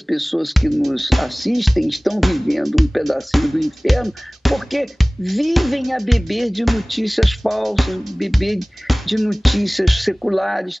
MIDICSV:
0, 0, Header, 1, 2, 480
1, 0, Start_track
1, 0, Tempo, 555556
1, 486, Time_signature, 4, 2, 24, 8
1, 9228, End_track
2, 0, Start_track
2, 0, Title_t, "Drums"
2, 486, Note_on_c, 9, 36, 120
2, 486, Note_on_c, 9, 42, 84
2, 572, Note_off_c, 9, 36, 0
2, 572, Note_off_c, 9, 42, 0
2, 618, Note_on_c, 9, 42, 38
2, 704, Note_off_c, 9, 42, 0
2, 729, Note_on_c, 9, 42, 69
2, 815, Note_off_c, 9, 42, 0
2, 852, Note_on_c, 9, 42, 56
2, 938, Note_off_c, 9, 42, 0
2, 967, Note_on_c, 9, 36, 117
2, 973, Note_on_c, 9, 38, 114
2, 983, Note_on_c, 9, 39, 90
2, 1054, Note_off_c, 9, 36, 0
2, 1059, Note_off_c, 9, 38, 0
2, 1070, Note_off_c, 9, 39, 0
2, 1208, Note_on_c, 9, 42, 69
2, 1294, Note_off_c, 9, 42, 0
2, 1336, Note_on_c, 9, 42, 57
2, 1423, Note_off_c, 9, 42, 0
2, 1446, Note_on_c, 9, 36, 102
2, 1449, Note_on_c, 9, 42, 87
2, 1532, Note_off_c, 9, 36, 0
2, 1535, Note_off_c, 9, 42, 0
2, 1574, Note_on_c, 9, 42, 35
2, 1660, Note_off_c, 9, 42, 0
2, 1683, Note_on_c, 9, 42, 67
2, 1770, Note_off_c, 9, 42, 0
2, 1816, Note_on_c, 9, 42, 55
2, 1903, Note_off_c, 9, 42, 0
2, 1927, Note_on_c, 9, 36, 101
2, 1928, Note_on_c, 9, 38, 110
2, 1938, Note_on_c, 9, 39, 92
2, 2013, Note_off_c, 9, 36, 0
2, 2014, Note_off_c, 9, 38, 0
2, 2024, Note_off_c, 9, 39, 0
2, 2162, Note_on_c, 9, 42, 64
2, 2248, Note_off_c, 9, 42, 0
2, 2293, Note_on_c, 9, 42, 53
2, 2379, Note_off_c, 9, 42, 0
2, 2404, Note_on_c, 9, 42, 80
2, 2405, Note_on_c, 9, 36, 114
2, 2490, Note_off_c, 9, 42, 0
2, 2491, Note_off_c, 9, 36, 0
2, 2644, Note_on_c, 9, 42, 66
2, 2731, Note_off_c, 9, 42, 0
2, 2769, Note_on_c, 9, 42, 54
2, 2855, Note_off_c, 9, 42, 0
2, 2886, Note_on_c, 9, 36, 127
2, 2889, Note_on_c, 9, 38, 110
2, 2899, Note_on_c, 9, 39, 95
2, 2972, Note_off_c, 9, 36, 0
2, 2976, Note_off_c, 9, 38, 0
2, 2986, Note_off_c, 9, 39, 0
2, 3127, Note_on_c, 9, 42, 68
2, 3213, Note_off_c, 9, 42, 0
2, 3255, Note_on_c, 9, 42, 49
2, 3342, Note_off_c, 9, 42, 0
2, 3365, Note_on_c, 9, 36, 103
2, 3368, Note_on_c, 9, 42, 92
2, 3452, Note_off_c, 9, 36, 0
2, 3454, Note_off_c, 9, 42, 0
2, 3492, Note_on_c, 9, 42, 37
2, 3578, Note_off_c, 9, 42, 0
2, 3602, Note_on_c, 9, 42, 73
2, 3688, Note_off_c, 9, 42, 0
2, 3736, Note_on_c, 9, 42, 52
2, 3823, Note_off_c, 9, 42, 0
2, 3847, Note_on_c, 9, 36, 104
2, 3850, Note_on_c, 9, 38, 116
2, 3861, Note_on_c, 9, 39, 89
2, 3934, Note_off_c, 9, 36, 0
2, 3937, Note_off_c, 9, 38, 0
2, 3947, Note_off_c, 9, 39, 0
2, 3973, Note_on_c, 9, 42, 33
2, 4059, Note_off_c, 9, 42, 0
2, 4083, Note_on_c, 9, 42, 61
2, 4169, Note_off_c, 9, 42, 0
2, 4212, Note_on_c, 9, 42, 52
2, 4298, Note_off_c, 9, 42, 0
2, 4324, Note_on_c, 9, 42, 87
2, 4325, Note_on_c, 9, 36, 108
2, 4411, Note_off_c, 9, 36, 0
2, 4411, Note_off_c, 9, 42, 0
2, 4566, Note_on_c, 9, 42, 69
2, 4652, Note_off_c, 9, 42, 0
2, 4691, Note_on_c, 9, 42, 59
2, 4777, Note_off_c, 9, 42, 0
2, 4806, Note_on_c, 9, 36, 127
2, 4810, Note_on_c, 9, 38, 113
2, 4820, Note_on_c, 9, 39, 91
2, 4893, Note_off_c, 9, 36, 0
2, 4896, Note_off_c, 9, 38, 0
2, 4907, Note_off_c, 9, 39, 0
2, 4934, Note_on_c, 9, 42, 35
2, 5020, Note_off_c, 9, 42, 0
2, 5048, Note_on_c, 9, 42, 66
2, 5134, Note_off_c, 9, 42, 0
2, 5176, Note_on_c, 9, 42, 53
2, 5263, Note_off_c, 9, 42, 0
2, 5285, Note_on_c, 9, 36, 110
2, 5288, Note_on_c, 9, 42, 96
2, 5372, Note_off_c, 9, 36, 0
2, 5375, Note_off_c, 9, 42, 0
2, 5414, Note_on_c, 9, 42, 39
2, 5500, Note_off_c, 9, 42, 0
2, 5523, Note_on_c, 9, 42, 72
2, 5610, Note_off_c, 9, 42, 0
2, 5658, Note_on_c, 9, 42, 57
2, 5744, Note_off_c, 9, 42, 0
2, 5768, Note_on_c, 9, 36, 106
2, 5771, Note_on_c, 9, 38, 116
2, 5781, Note_on_c, 9, 39, 94
2, 5854, Note_off_c, 9, 36, 0
2, 5857, Note_off_c, 9, 38, 0
2, 5867, Note_off_c, 9, 39, 0
2, 6003, Note_on_c, 9, 42, 62
2, 6090, Note_off_c, 9, 42, 0
2, 6133, Note_on_c, 9, 42, 55
2, 6219, Note_off_c, 9, 42, 0
2, 6245, Note_on_c, 9, 36, 109
2, 6245, Note_on_c, 9, 42, 88
2, 6331, Note_off_c, 9, 36, 0
2, 6331, Note_off_c, 9, 42, 0
2, 6376, Note_on_c, 9, 42, 36
2, 6462, Note_off_c, 9, 42, 0
2, 6486, Note_on_c, 9, 42, 68
2, 6573, Note_off_c, 9, 42, 0
2, 6609, Note_on_c, 9, 42, 57
2, 6695, Note_off_c, 9, 42, 0
2, 6726, Note_on_c, 9, 36, 121
2, 6731, Note_on_c, 9, 38, 109
2, 6741, Note_on_c, 9, 39, 92
2, 6813, Note_off_c, 9, 36, 0
2, 6818, Note_off_c, 9, 38, 0
2, 6828, Note_off_c, 9, 39, 0
2, 6967, Note_on_c, 9, 42, 70
2, 7053, Note_off_c, 9, 42, 0
2, 7096, Note_on_c, 9, 42, 51
2, 7183, Note_off_c, 9, 42, 0
2, 7205, Note_on_c, 9, 36, 104
2, 7208, Note_on_c, 9, 42, 90
2, 7292, Note_off_c, 9, 36, 0
2, 7295, Note_off_c, 9, 42, 0
2, 7334, Note_on_c, 9, 42, 35
2, 7420, Note_off_c, 9, 42, 0
2, 7443, Note_on_c, 9, 42, 66
2, 7529, Note_off_c, 9, 42, 0
2, 7577, Note_on_c, 9, 42, 58
2, 7663, Note_off_c, 9, 42, 0
2, 7687, Note_on_c, 9, 36, 112
2, 7690, Note_on_c, 9, 38, 100
2, 7701, Note_on_c, 9, 39, 92
2, 7774, Note_off_c, 9, 36, 0
2, 7777, Note_off_c, 9, 38, 0
2, 7787, Note_off_c, 9, 39, 0
2, 7923, Note_on_c, 9, 42, 67
2, 8010, Note_off_c, 9, 42, 0
2, 8053, Note_on_c, 9, 42, 59
2, 8139, Note_off_c, 9, 42, 0
2, 8165, Note_on_c, 9, 36, 96
2, 8172, Note_on_c, 9, 38, 78
2, 8252, Note_off_c, 9, 36, 0
2, 8259, Note_off_c, 9, 38, 0
2, 8532, Note_on_c, 9, 36, 99
2, 8532, Note_on_c, 9, 49, 78
2, 8618, Note_off_c, 9, 49, 0
2, 8619, Note_off_c, 9, 36, 0
2, 9228, End_track
0, 0, End_of_file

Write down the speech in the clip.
pessoas que nos assistem estão vivendo um pedacinho do inferno porque vivem a beber de notícias falsas, beber de notícias seculares,